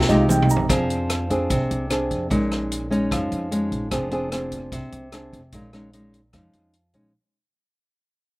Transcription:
Already playing: C3 D#4 F4 G4 C5
0.01 snare
0.09 C2 G#3 D#4 G4 D#5, shaker
0.29 G5, mid tom, shaker
0.42 mid tom
0.50 A#5, shaker
0.56 floor tom
0.69 F2 F3 C4 D4 G#4, kick, cross-stick, closed hi-hat
0.90 closed hi-hat
1.10 cross-stick, closed hi-hat
1.30 C4 D4 G#4, kick, closed hi-hat
1.50 C2 C3, kick, closed hi-hat
1.71 C2, closed hi-hat
1.90 C4 D4 G#4, cross-stick, closed hi-hat
2.11 F2, kick, closed hi-hat
2.30 A#1 A#2 G#3 C#4 D#4, kick, closed hi-hat
2.52 cross-stick, closed hi-hat
2.72 closed hi-hat
2.90 G#3 C#4 D#4, kick, closed hi-hat
3.11 F2 F3, kick, cross-stick, closed hi-hat
3.32 F2, closed hi-hat
3.51 G#3 C#4 D#4, closed hi-hat
3.72 A#1, kick, closed hi-hat
3.91 F1 F3 C4 D4 G#4, kick, cross-stick, closed hi-hat
4.11 C4 D4 G#4, closed hi-hat
4.32 C4 D4 G#4, cross-stick, closed hi-hat
4.52 kick, closed hi-hat
4.72 C2 C3, kick, closed hi-hat
4.92 C2, closed hi-hat
5.12 C4 D4 G#4, cross-stick, closed hi-hat
5.33 F1, kick, closed hi-hat
5.52 A#1 A#2 G#3 C#4 D#4, kick, closed hi-hat
5.73 G#3 C#4 D#4, cross-stick, closed hi-hat
5.93 G#3 C#4 D#4, closed hi-hat
6.13 kick, closed hi-hat
6.33 F2 F3 G#3 C#4 D#4, kick, cross-stick, closed hi-hat
6.53 F2, closed hi-hat
6.73 closed hi-hat
6.94 A#1 G#3 C#4 D#4, kick, closed hi-hat

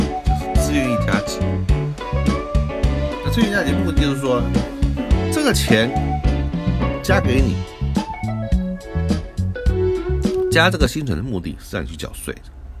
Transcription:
Already playing: D3 F#3 D4 F#4 C#5 F#5
0.00 A3 C#4
0.12 muted clean electric guitar stroke
0.26 D2, muted clean electric guitar stroke, kick, ride
0.41 F#3 A3 C#4
0.54 D2 D3 F#3 A3 C#4 D4 F#4 C#5, kick, ride
0.58 E5
0.69 muted clean electric guitar stroke
0.83 D5, muted clean electric guitar stroke, ride
0.98 A1 C#5
1.12 D5, muted clean electric guitar stroke, snare, ride
1.26 F#3 A3 C#4, muted fingered electric bass stroke
1.41 F#2 D3 F#3 A3 C#4, ride
1.56 muted clean electric guitar stroke
1.69 D3 F#3 A3 C#4, kick, ride
1.84 muted clean electric guitar stroke
1.97 D4 F#4 B4 C#5, muted clean electric guitar stroke, ride
2.13 C#2 C#5
2.25 D3 F#3 A3 C#4 D5, snare, ride
2.41 muted clean electric guitar stroke
2.55 D2, muted clean electric guitar stroke, kick, ride
2.69 F#3 A3 C#4
2.83 C#2 C#3 F3 B3 D4 F4 B4, kick, ride
2.98 muted clean electric guitar stroke
3.11 B4, muted clean electric guitar stroke, ride
3.26 G#1 B4
3.40 F4, muted clean electric guitar stroke, snare, ride
3.55 F3 B3 D4, muted fingered electric bass stroke
3.67 F2 C#3 F3 B3 C#4 D4, ride
3.84 muted clean electric guitar stroke
3.97 C#3 F3 B3 C#4 D4, kick, ride
4.11 muted clean electric guitar stroke
4.24 F4 B4 D5, muted clean electric guitar stroke, ride
4.39 B1
4.54 C#3 F3 B3 D4, snare, ride
4.69 muted clean electric guitar stroke
4.82 C#2, muted clean electric guitar stroke, kick, ride
4.97 F3 B3 D4
5.09 F#2 E3 A3 C#4 E4 F#4 A4, kick, ride
5.25 muted clean electric guitar stroke
5.38 muted clean electric guitar stroke, ride
5.52 C#2
5.67 F#5, muted clean electric guitar stroke, snare, ride
5.81 E3 A3 C#4, muted fingered electric bass stroke
5.95 D2 F#2 E3 A3 C#4, ride
6.10 muted clean electric guitar stroke
6.23 C#2 C#3 F3 B3 D4 F4 B4, kick, snare
6.38 muted clean electric guitar stroke
6.52 D4 F4 B4, muted clean electric guitar stroke, high tom
6.66 B1, high tom
6.80 C#3 F3 B3 D4 C#5, mid tom
6.96 muted clean electric guitar stroke
7.09 B2 C#5, muted clean electric guitar stroke, floor tom
7.24 G#2 F3 B3 D4, floor tom
7.38 F#2 E4 F#4 A4, kick, crash
7.67 closed hi-hat
7.81 C#2
7.95 A5, snare, closed hi-hat
8.10 F#5, muted fingered electric bass stroke
8.23 A2, closed hi-hat
8.28 E5
8.42 C#5
8.52 F#3, kick, closed hi-hat
8.80 E4 F#4 A4, closed hi-hat
8.95 E2
9.09 snare, closed hi-hat
9.37 F#2, closed hi-hat
9.56 B4
9.66 F#2 E4 F#4 A4, kick, closed hi-hat
9.95 F#4, closed hi-hat
10.09 C#2
10.23 snare, closed hi-hat
10.37 muted fingered electric bass stroke
10.52 A2, closed hi-hat
10.80 F#3, kick, closed hi-hat

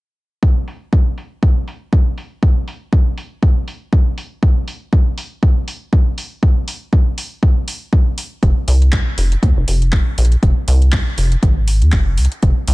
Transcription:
0.43 kick
0.68 open hi-hat
0.93 kick
1.18 open hi-hat
1.43 kick
1.68 open hi-hat
1.93 kick
2.18 open hi-hat
2.43 kick
2.68 open hi-hat
2.93 kick
3.18 open hi-hat
3.43 kick
3.68 open hi-hat
3.93 kick
4.18 open hi-hat
4.43 kick
4.68 open hi-hat
4.93 kick
5.18 open hi-hat
5.43 kick
5.68 open hi-hat
5.93 kick
6.18 open hi-hat
6.43 kick
6.68 open hi-hat
6.93 kick
7.18 open hi-hat
7.43 kick
7.68 open hi-hat
7.93 kick
8.18 open hi-hat
8.43 F1, kick, closed hi-hat
8.68 C2, open hi-hat
8.82 closed hi-hat
8.92 kick, clap, closed hi-hat
9.18 F1, open hi-hat
9.32 closed hi-hat
9.43 D#2, kick, closed hi-hat
9.57 F1
9.68 F1, open hi-hat
9.82 closed hi-hat
9.92 kick, clap
10.18 A#1, open hi-hat
10.25 closed hi-hat
10.32 closed hi-hat
10.43 F1, kick, closed hi-hat
10.68 C2, open hi-hat
10.82 closed hi-hat
10.92 kick, clap, closed hi-hat
11.18 F1, open hi-hat
11.32 closed hi-hat
11.43 G#1, kick, closed hi-hat
11.68 open hi-hat
11.82 D#2, closed hi-hat
11.92 F1, kick, clap
12.18 C2, open hi-hat
12.25 closed hi-hat
12.32 closed hi-hat
12.43 F1, kick, closed hi-hat
12.68 C2, open hi-hat

